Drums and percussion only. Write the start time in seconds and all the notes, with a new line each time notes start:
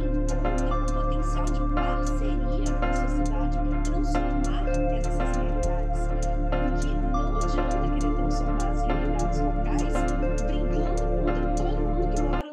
0.29 closed hi-hat
0.58 closed hi-hat
0.88 closed hi-hat
1.47 closed hi-hat
2.07 closed hi-hat
2.66 closed hi-hat
2.96 closed hi-hat
3.26 closed hi-hat
3.85 closed hi-hat
4.44 closed hi-hat
4.74 closed hi-hat
5.04 closed hi-hat
5.34 closed hi-hat
5.63 closed hi-hat
6.22 closed hi-hat
6.82 closed hi-hat
7.41 closed hi-hat
7.71 closed hi-hat
8.01 closed hi-hat
8.60 closed hi-hat
9.19 closed hi-hat
9.79 closed hi-hat
10.08 closed hi-hat
10.38 closed hi-hat
10.98 closed hi-hat
11.57 closed hi-hat
12.17 closed hi-hat